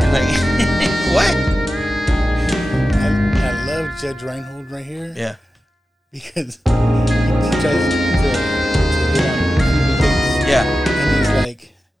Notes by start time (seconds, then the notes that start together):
0.00 F1 G#3 D4 D#4 G4 C5, kick, closed hi-hat
0.41 A#4, closed hi-hat
0.63 G#3 D4 D#4
0.68 G4
0.84 C2, snare, closed hi-hat
1.06 C2
1.24 G#3 D4 D#4, closed hi-hat
1.29 A#4
1.47 kick
1.67 G#4, closed hi-hat
1.90 A#1
2.07 A#1 G#3 D4 D#4, kick, snare, closed hi-hat
2.12 G5
2.49 G4, snare, closed hi-hat
2.73 C2
2.90 G#1 F4, kick, closed hi-hat
3.33 kick, snare
6.66 A#1 G#3 A#3 C4 C#4 D#4, kick, closed hi-hat
6.70 G#4
7.07 G#4, closed hi-hat
7.30 C4 C#4 D#4
7.35 G#4
7.51 F2 A#4, snare, closed hi-hat
7.74 F2
7.91 closed hi-hat
8.13 C4 C#4 D#4, kick
8.18 G4
8.34 C5, closed hi-hat
8.57 D#2
8.74 D#2 A#3 C#4 D#4, kick, snare, closed hi-hat
8.78 G#4
9.15 C#5, snare, closed hi-hat
9.40 F2
9.57 C2 F5, kick, closed hi-hat
9.98 C#2 E3 B3 D#4 E4 D#5, kick, closed hi-hat
10.03 F#4
10.41 C#5, closed hi-hat
10.63 B3 D#4 E4
10.67 G#4
10.85 G#1 B4, snare, closed hi-hat
11.07 G#1
11.24 B3 D#4 E4 G#4, closed hi-hat
11.29 G#4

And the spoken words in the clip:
you're like, what? I I love Judge Reinhold right here. Yeah, because he, he tries to to hit on Phoebe Cates, yeah, and he's like,